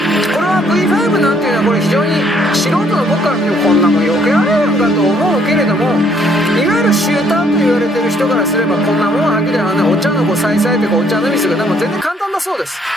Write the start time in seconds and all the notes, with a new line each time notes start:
Already playing: E3 G#3 D4 F#4 C#5
7.04 E3
9.29 F#4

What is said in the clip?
これは V5 なんていうのはこれ非常に 素人の僕から見てもこんなもん避けられるんかと思うけれども、いわゆるシューターと言われてる人からすればこんなもんはきではね、お茶の子さいさいとかお茶の水とかなんか全然簡単だそうです。